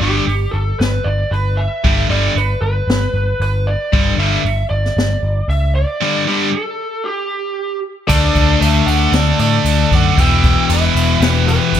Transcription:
0.01 0.18 G1 medium
0.01 0.23 G2 medium
0.01 0.23 D3 loud
0.01 0.24 G3 medium
0.01 0.55 G4 medium
0.27 0.45 G1 medium
0.27 open hi-hat medium
0.51 0.71 G1 medium
0.51 0.79 A4 medium
0.80 0.97 G1 medium
0.80 1.07 B4 medium
0.80 snare medium
0.80 open hi-hat soft
1.04 1.23 G1 medium
1.04 1.32 D5 medium
1.31 1.66 G1 medium
1.31 1.59 B4 medium
1.31 open hi-hat soft
1.57 2.10 E5 medium
1.84 2.01 G1 medium
1.84 2.05 G2 medium
1.84 2.05 D3 medium
1.84 2.06 G3 medium
1.84 kick loud
1.84 open hi-hat soft
2.09 2.27 G1 medium
2.09 2.31 G2 medium
2.09 2.31 D3 medium
2.09 2.32 G3 medium
2.09 2.35 D5 medium
2.36 2.53 G1 medium
2.36 2.61 B4 medium
2.36 open hi-hat medium
2.62 2.79 G1 medium
2.62 3.41 B4 medium
2.88 3.05 G1 medium
2.88 snare loud
2.88 open hi-hat soft
3.14 3.31 G1 medium
3.40 3.74 G1 medium
3.40 3.68 B4 medium
3.40 open hi-hat medium
3.67 4.19 D5 medium
3.93 4.10 G1 medium
3.93 4.14 G2 medium
3.93 4.14 D3 medium
3.93 4.14 G3 loud
3.93 kick loud
3.93 open hi-hat soft
4.18 4.35 G1 medium
4.18 4.39 G2 medium
4.18 4.40 D3 medium
4.18 4.40 G3 medium
4.18 4.69 E5 medium
4.45 4.62 G1 medium
4.45 open hi-hat medium
4.70 4.88 G1 medium
4.70 5.49 D5 medium
4.86 snare soft
4.97 5.14 G1 medium
4.97 snare medium
4.97 open hi-hat soft
5.23 5.40 G1 medium
5.48 5.82 C#2 medium
5.48 5.75 E5 medium
5.48 open hi-hat soft
5.75 6.29 D5 medium
6.02 6.22 G2 medium
6.02 6.23 D3 medium
6.02 6.23 G3 medium
6.27 6.48 G2 medium
6.27 6.48 D3 medium
6.27 6.48 G3 loud
6.27 6.54 G4 medium
6.52 7.06 A4 medium
7.05 7.79 G4 medium
8.08 8.27 D2 medium
8.08 10.15 D3 medium
8.08 10.16 A3 medium
8.08 8.57 A4 medium
8.08 8.62 D5 medium
8.08 kick loud
8.08 crash loud
8.08 crash medium
8.12 10.17 D4 loud
8.35 8.53 D2 medium
8.35 kick medium
8.35 crash medium
8.61 8.79 D2 medium
8.61 8.86 A4 medium
8.61 8.89 E5 medium
8.61 crash medium
8.86 9.05 D2 medium
8.86 9.12 D5 medium
8.86 9.11 F#5 medium
8.86 crash medium
9.12 9.31 D2 loud
9.12 9.38 A4 medium
9.12 9.39 D5 medium
9.12 snare loud
9.12 crash medium
9.39 9.58 A2 medium
9.39 9.89 A4 medium
9.39 9.94 D5 loud
9.39 crash medium
9.65 9.83 D2 medium
9.65 crash medium
9.92 10.10 F#2 medium
9.92 10.17 D5 medium
9.92 10.20 F#5 loud
9.92 kick medium
9.92 crash medium
10.17 10.54 E1 medium
10.17 11.79 E2 medium
10.17 11.79 B2 loud
10.17 11.79 E3 medium
10.17 10.67 E5 medium
10.17 10.73 G5 loud
10.17 kick loud
10.17 crash medium
10.43 kick medium
10.43 crash medium
10.69 10.87 E1 medium
10.69 11.18 B4 medium
10.69 crash medium
10.74 11.25 E5 medium
10.95 11.13 E1 medium
10.95 crash medium
11.20 11.57 E1 loud
11.20 11.46 G4 medium
11.20 11.47 B4 medium
11.20 snare loud
11.20 crash medium
11.48 11.79 G4 medium
11.48 11.79 B4 medium
11.48 crash medium
11.73 11.79 G1 loud
11.73 crash medium

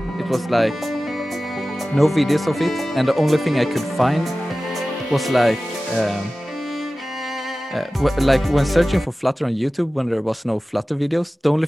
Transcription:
0.00 0.11 E3 medium
0.00 0.60 F3 medium
0.00 0.08 G3 medium
0.00 0.10 B3 medium
0.00 0.11 G4 medium
0.08 3.98 G2 medium
0.08 3.98 D3 medium
0.08 0.32 G3 medium
0.08 3.98 B3 medium
0.08 0.20 G4 medium
0.08 riser medium
0.21 0.29 D5 medium
0.33 0.57 B3 medium
0.33 0.38 F4 loud
0.33 shaker medium
0.45 0.53 G5 medium
0.58 0.81 D4 medium
0.58 1.09 D4 loud
0.58 0.69 D5 medium
0.70 0.82 A4 loud
0.82 0.87 D5 medium
0.82 1.06 D5 medium
0.82 shaker medium
0.94 0.99 D4 loud
1.07 1.82 B3 medium
1.07 1.30 D4 medium
1.07 1.18 D5 medium
1.20 1.27 D5 medium
1.31 1.55 B3 medium
1.31 1.43 F4 loud
1.31 shaker medium
1.44 1.52 G5 medium
1.56 1.80 G3 medium
1.56 1.68 G4 medium
1.69 1.80 A4 loud
1.80 2.55 G3 loud
1.80 1.89 D5 loud
1.80 2.04 D5 medium
1.80 shaker medium
1.94 1.98 D4 medium
2.06 2.29 G3 medium
2.06 2.17 G4 medium
2.18 2.26 D5 loud
2.30 2.53 B3 medium
2.30 2.35 F4 loud
2.30 shaker medium
2.43 2.50 G5 medium
2.54 2.78 D4 medium
2.54 3.02 E4 loud
2.54 2.66 D5 medium
2.67 2.78 A4 loud
2.79 3.02 D5 medium
2.79 2.84 D5 medium
2.79 shaker medium
2.92 2.96 D4 loud
3.03 3.78 D4 loud
3.03 3.27 D4 medium
3.03 3.15 D5 loud
3.16 3.24 D5 loud
3.28 3.51 B3 medium
3.28 3.40 F4 loud
3.28 shaker medium
3.41 3.49 G5 medium
3.52 3.76 G3 medium
3.52 3.65 G4 loud
3.65 3.77 A4 loud
3.77 4.51 F3 loud
3.77 4.00 D5 medium
3.77 3.85 D5 loud
3.77 shaker medium
3.90 3.94 D4 loud
4.01 5.96 F2 medium
4.01 5.96 C3 medium
4.01 4.25 F3 medium
4.01 5.96 A3 medium
4.01 4.14 G4 medium
4.01 kick loud
4.14 4.22 D5 loud
4.26 4.49 A3 medium
4.26 4.31 F4 loud
4.26 shaker medium
4.39 4.47 G5 medium
4.50 4.93 C4 loud
4.50 4.74 C4 loud
4.50 4.63 D5 medium
4.50 kick loud
4.64 4.75 A4 loud
4.75 4.99 C5 loud
4.75 4.81 D5 loud
4.75 shaker medium
4.88 4.93 D4 loud
4.93 5.01 C4 medium
5.00 5.75 B3 medium
5.00 5.23 C4 medium
5.00 5.11 D5 medium
5.00 kick loud
5.12 5.20 D5 loud
5.24 5.48 A3 medium
5.24 5.37 F4 loud
5.24 shaker medium
5.38 5.45 G5 medium
5.49 5.72 F3 medium
5.49 5.61 G4 loud
5.49 kick loud
5.62 5.74 A4 loud
5.74 6.49 F3 loud
5.74 5.97 C5 medium
5.74 5.82 D5 loud
5.74 shaker medium
5.87 5.91 D4 loud
6.48 6.95 D4 loud
6.96 7.73 C4 loud
7.71 7.95 A3 medium
7.95 9.06 G1 medium
7.95 8.18 G3 medium
7.95 8.94 G3 loud
7.95 9.06 B3 medium
7.95 8.07 G4 medium
7.95 9.06 G4 medium
7.95 9.06 D5 loud
7.95 kick loud
7.95 shaker medium
8.08 8.16 D5 loud
8.08 shaker soft
8.20 8.43 B3 medium
8.20 8.25 F4 loud
8.20 shaker medium
8.32 8.40 G5 medium
8.32 shaker soft
8.44 8.68 D4 loud
8.44 8.56 D5 medium
8.44 kick loud
8.44 shaker medium
8.57 8.69 A4 loud
8.57 shaker soft
8.69 8.83 G4 loud
8.69 8.74 D5 loud
8.69 shaker medium
8.82 8.86 D4 loud
8.82 shaker soft
8.93 9.06 B3 loud
8.93 9.06 D4 medium
8.93 9.05 D5 medium
8.93 kick loud
8.93 shaker medium

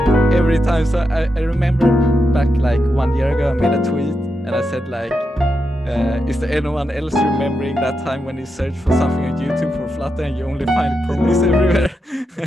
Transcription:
0.06 1.49 G#1 medium
0.06 1.81 G#3 medium
0.06 1.80 B3 soft
0.06 1.80 D#4 medium
0.06 1.82 F#4 medium
0.14 1.53 B4 medium
1.53 1.79 C2 medium
1.81 3.55 C#2 medium
1.81 3.59 A#3 medium
1.81 3.59 B3 medium
1.81 3.60 D#4 medium
1.81 3.59 F4 medium
2.72 3.28 G#4 soft
3.03 3.48 A#4 soft
3.31 3.77 B4 medium
3.59 5.04 F#2 medium
3.59 7.11 G#3 soft
3.59 5.94 A#3 soft
3.59 7.13 C#4 soft
3.59 7.13 F4 soft
3.64 4.46 F5 medium
4.52 5.12 C#5 medium
5.08 5.36 D#5 medium
5.08 muted upright bass stroke soft
5.36 7.08 C#2 medium
5.40 6.82 F5 medium
5.96 7.12 A#3 soft
5.96 7.13 C4 soft
7.12 8.55 F2 medium
7.12 8.88 G3 soft
7.12 8.87 G#3 soft
7.12 8.87 B3 soft
7.12 8.88 D#4 soft
7.12 7.75 G#5 medium
7.77 8.93 F5 medium
8.59 8.85 F2 medium
8.87 9.70 E2 medium
8.87 10.62 G#3 medium
8.87 10.63 B3 medium
8.87 10.63 D4 soft
8.87 10.63 F#4 medium
8.91 9.50 E5 medium
9.50 10.32 D5 medium
9.74 10.58 D2 medium
10.61 11.44 D#2 medium
10.68 11.54 F#5 medium
11.18 11.86 F#3 medium
11.18 11.86 A#3 medium
11.24 11.86 F3 medium
11.24 11.86 C#4 medium
11.48 11.86 C#2 medium
11.53 11.86 D#5 medium

